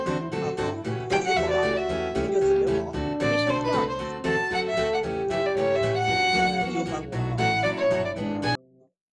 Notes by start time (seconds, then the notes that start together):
Already playing: C5
0.06 E2 D3 A3 C4 D4 F#4 A4
0.21 E4
0.32 F#2 D3 A3 C4 F#4 A4
0.47 muted upright bass stroke
0.57 G2 D3 A3 C4 D4 F#4 A4
0.73 E4
0.83 A2 C#3 E3 A3 C#4 F#4 G4
0.99 muted upright bass stroke
1.10 F#2 C#3 E3 A3 C#4 G4 G5
1.26 F#5
1.36 E2 C#3 E3 A3 C#4 G4 E5
1.51 D5
1.62 C#2 C#3 E3 A3 C#4 G4
1.76 E5
1.88 E2 C#3 E3 A3 C#4 G4
2.15 D2 C#3 E3 A3 C#4 G4
2.29 G4, muted upright bass stroke
2.41 C#2 C#3 E3 A3 C#4 G4
2.67 E2 C#3 E3 A3 C#4 E4 G4
2.88 E4
2.93 D2 D3 A3 C4 D4 F#4 A4
3.20 A1 D3 A3 C4 F#4 A4 D5
3.46 B1 D3 A3 C4 F#4 A4 C5
3.64 B4
3.72 C2 D3 A3 C4 F#4 A4
3.90 C5
3.98 D2 D3 A3 C4 F#4 A4
4.24 E2 D3 A3 C4 F#4 A4 A5
4.40 muted upright bass stroke
4.50 F#2 D3 A3 C4 F#4 A4 F#5
4.68 E5
4.76 D2 D3 A3 C4 F#4 A4
4.94 F#5
5.03 E2 C#3 E3 A3 C#4 G4
5.29 F#2 C#3 E3 A3 C#4 G4 E5
5.46 D5
5.54 G2 C#3 E3 A3 C#4 G4 C#5
5.75 E5
5.80 A2 C#3 E3 A3 C#4 G4
5.98 F#5
6.07 F#2 E3 A#3 D4 F#4
6.33 D2 E3 A#3 D4 F#4
6.60 E2 E3 A#3 D4 F#4
6.85 C2 E3 A#3 D4 F#4
7.12 B1 B2 F#3 A3 D4 E4 F#4
7.38 A1 B2 F#3 A3 D4 F#4 F#5
7.63 F#1 B2 F#3 A3 D4 F#4 D5
7.77 C#5
7.90 G1 B2 F#3 A3 D4 F#4
8.05 D5
8.16 G#1 E3 B3 D4 G#4
8.42 B1 E3 B3 D4 G#4 G#5